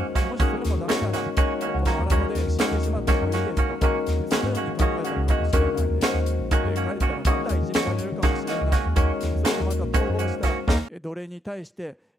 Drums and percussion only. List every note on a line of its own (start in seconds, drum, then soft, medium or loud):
0.15 kick medium
0.15 snare soft
0.15 closed hi-hat medium
0.40 kick loud
0.40 closed hi-hat medium
0.65 snare soft
0.65 closed hi-hat medium
0.89 snare loud
0.89 closed hi-hat medium
1.14 snare soft
1.14 closed hi-hat medium
1.37 kick loud
1.37 closed hi-hat medium
1.61 closed hi-hat medium
1.85 kick medium
1.85 snare soft
1.85 closed hi-hat medium
2.10 kick loud
2.10 closed hi-hat medium
2.35 snare soft
2.35 closed hi-hat soft
2.59 snare loud
2.59 closed hi-hat medium
2.83 closed hi-hat medium
3.07 kick loud
3.07 snare soft
3.07 closed hi-hat medium
3.32 snare soft
3.32 closed hi-hat soft
3.57 kick medium
3.57 closed hi-hat medium
3.81 kick loud
3.81 closed hi-hat medium
4.07 snare soft
4.07 closed hi-hat soft
4.31 snare medium
4.31 closed hi-hat medium
4.55 closed hi-hat medium
4.79 kick medium
4.79 closed hi-hat medium
5.05 closed hi-hat medium
5.28 kick medium
5.28 closed hi-hat medium
5.53 kick loud
5.53 closed hi-hat medium
5.77 closed hi-hat medium
6.01 snare medium
6.01 closed hi-hat medium
6.26 closed hi-hat medium
6.51 kick medium
6.51 closed hi-hat medium
6.76 closed hi-hat medium
7.00 kick medium
7.00 closed hi-hat medium
7.25 kick loud
7.25 closed hi-hat medium
7.49 closed hi-hat medium
7.74 snare loud
7.74 closed hi-hat medium
7.99 closed hi-hat medium
8.22 kick loud
8.22 snare soft
8.22 closed hi-hat medium
8.47 snare soft
8.47 closed hi-hat medium
8.72 kick medium
8.72 snare soft
8.72 closed hi-hat medium
8.96 kick loud
8.96 closed hi-hat medium
9.21 snare soft
9.21 closed hi-hat soft
9.45 snare loud
9.45 closed hi-hat medium
9.70 closed hi-hat medium
9.94 kick loud
9.94 closed hi-hat medium
10.19 closed hi-hat medium
10.43 kick medium
10.43 snare soft
10.43 closed hi-hat medium
10.68 kick medium
10.68 snare medium